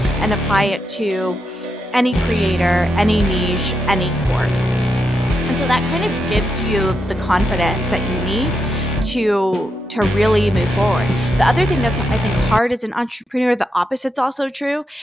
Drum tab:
CC |x-x-x-x-x-x-x-x-|x-x-x-x-x-x-x-x-|----------------|
SD |--------o--o----|--------o--o----|----o-o---o-----|
T1 |----------------|----------------|o---------------|
T2 |----------------|----------------|--------oo------|
FT |----------------|----------------|------------ooo-|
BD |o-------o---o---|o---o---o---o---|--o--------o---o|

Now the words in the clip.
and apply it to any creator, any niche, any course. And so that kind of gives you the confidence that you need to to really move forward. The other thing that's I think hard as an entrepreneur, the opposite's also true.